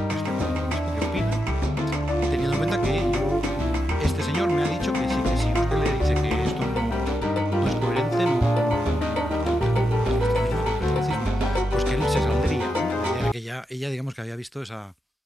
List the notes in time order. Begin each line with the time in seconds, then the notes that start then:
Already playing: G2 D#4
0.10 D#3 D#4 D#5, high bongo, high conga, low conga, high timbale, long guiro, claves, maracas
0.25 G3 C4 G4 A#4, high bongo, high conga, high timbale, maracas
0.39 E2 D#3 D#4 D#5, high bongo, low bongo, high conga, low timbale, short guiro, maracas
0.55 C4, high bongo, high conga, high timbale, short guiro, maracas
0.71 E3 D4 E4 E5, high bongo, high conga, high timbale, long guiro, claves, maracas
0.86 high conga, maracas
1.01 G3 G4 A#4, high bongo, high conga, high timbale, short guiro, claves, maracas
1.16 A1 E3 E4 E5, high bongo, short guiro, maracas
1.20 E4
1.32 high bongo, high conga, high timbale, long guiro, maracas
1.46 C#2 G3 G4 A4, high conga, high timbale, claves, maracas
1.62 D2, low bongo, high conga, low timbale, short guiro, maracas
1.77 F3 E4 F4 A4, low bongo, high conga, high timbale, short guiro, maracas
1.92 D4, high bongo, high conga, high timbale, long guiro, claves, maracas
2.08 D3 D4 F4 D5, high conga, high timbale, maracas
2.22 high bongo, high conga, high timbale, short guiro, maracas
2.37 A1 F3 F4 A4, high bongo, short guiro, maracas
2.52 D3 D4 F4 D5, high bongo, high conga, low conga, high timbale, long guiro, claves, maracas
2.68 F3 F4 A4, high bongo, high conga, low conga, high timbale, maracas
2.83 G1 D3 D4 G4 D5, high bongo, low bongo, high conga, low timbale, short guiro, maracas
2.98 F4, high bongo, high conga, high timbale, short guiro, maracas
3.13 D3 D4 G4 D5, high bongo, high conga, high timbale, long guiro, claves, maracas
3.29 F4, high conga, maracas
3.43 F3 D4 F4 G4, high bongo, high conga, high timbale, short guiro, claves, maracas
3.59 C2 E3 E4 E5, high bongo, high conga, short guiro, maracas
3.73 high bongo, high conga, high timbale, long guiro, maracas
3.88 E2 G3 G4 A#4, high bongo, high conga, high timbale, claves, maracas
4.04 F2, high bongo, low bongo, high conga, short guiro, maracas
4.19 A3 A4 C5, high bongo, high conga, high timbale, short guiro, maracas
4.34 F4, high bongo, high conga, high timbale, long guiro, claves, maracas
4.50 F3 F4 F5, high conga, high timbale, maracas
4.64 D4, high bongo, high conga, high timbale, short guiro, maracas
4.80 C2 A3 C4 A4 C5, high bongo, short guiro, maracas
4.94 F3 F4 F5, high bongo, high conga, low conga, high timbale, long guiro, claves, maracas
5.10 A3 A4 C5, high bongo, high conga, low conga, high timbale, maracas
5.24 A1 F3 F4 F5, high bongo, low bongo, high conga, low timbale, short guiro, maracas
5.40 D#4, high bongo, high conga, high timbale, short guiro, maracas
5.55 D#3 D#4 F4 D#5, high bongo, high conga, high timbale, long guiro, claves, maracas
5.71 G4, high conga, maracas
5.85 G3 G4 A4, high bongo, high conga, high timbale, short guiro, claves, maracas
6.00 D2 D3 D4 F#4 D5, high bongo, high conga, short guiro, maracas
6.16 high bongo, high conga, high timbale, long guiro, maracas
6.30 D2 F#3 F#4 A4, high bongo, high conga, high timbale, claves, maracas
6.45 C2, low bongo, high conga, low timbale, short guiro, maracas
6.61 G3 G4 A#4, low bongo, high conga, high timbale, short guiro, maracas
6.76 A#3, cowbell, high conga, low agogo, long guiro, claves
6.91 G3 C4 G4 A#4, high conga, low agogo
7.06 D4, cowbell, high conga, short guiro
7.21 G2 G3 D#4 G4 A#4, cowbell, high conga, low agogo, short guiro
7.36 cowbell, high conga, low conga, low agogo, long guiro, claves
7.52 G3 F4 G4 A#4, high conga, low conga, low agogo
7.66 A#1 D#4, cowbell, high conga, low timbale, short guiro
7.81 F3 F4 G4 G#4, high conga, low agogo, short guiro
7.96 D3 D4 G4 D5, cowbell, high conga, low agogo, long guiro, claves
8.11 F3 F4 G#4, cowbell, high conga
8.26 cowbell, high conga, low agogo, short guiro, claves
8.41 A#2 F3 D4 F4 G#4, high conga, short guiro
8.56 D3 D4 D5, cowbell, high conga, low agogo, long guiro
8.71 F2 F3 F4 G#4, high conga, low agogo, claves
8.85 D#2, cowbell, high conga, low timbale, short guiro
9.01 D#3 D#4 D#5, cowbell, high conga, low agogo, short guiro
9.15 D4, cowbell, high conga, low agogo, long guiro, claves
9.30 G3 D#4 G4 A#4, high conga, low agogo
9.45 F4, cowbell, high conga, short guiro
9.61 A#1 G3 G4 A#4, cowbell, low agogo, short guiro
9.76 G4, cowbell, high conga, low conga, low agogo, long guiro, claves
9.91 G3 G4 A4 A#4, high conga, low agogo
10.06 A1 G4, cowbell, high conga, low timbale, short guiro
10.21 G3 G4 A4 B4, low agogo, short guiro
10.36 E3 E4 E5, cowbell, high conga, low agogo, long guiro, claves
10.51 G3 G4 A4, cowbell, high conga
10.66 cowbell, high conga, low agogo, short guiro, claves
10.81 D2 A3 F#4 A4 C5, high conga, short guiro
10.96 F#3 F#4 F#5, cowbell, high conga, low agogo, long guiro
11.10 A1 A3 A4 C5, high conga, high timbale, low agogo, claves
11.25 G1, cowbell, high conga, low timbale, short guiro
11.41 G3 G4 G5, cowbell, low timbale, low agogo, short guiro
11.55 F#4, cowbell, low agogo, claves, maracas
11.71 B3 G4 B4 D5, high conga, low agogo, maracas
11.85 cowbell, high conga, short guiro, maracas
12.00 D2 B3 A4 B4 D5, cowbell, high conga, low agogo, short guiro, maracas
12.15 G4, cowbell, high conga, low conga, low agogo, long guiro, claves, maracas
12.30 B3 B4 D5, high conga, low agogo, maracas
12.45 F2 F#4, cowbell, high conga, short guiro, maracas
12.59 G#3 G#4 C5, low agogo, short guiro, maracas
12.75 F3 D#4 F4 F5, cowbell, high conga, low agogo, long guiro, claves, maracas
12.90 G#3 G#4 C5, cowbell, high conga, maracas
13.04 G4, cowbell, high conga, low agogo, short guiro, claves, maracas
13.20 A#1 F3 F4 G#4, high conga, short guiro, maracas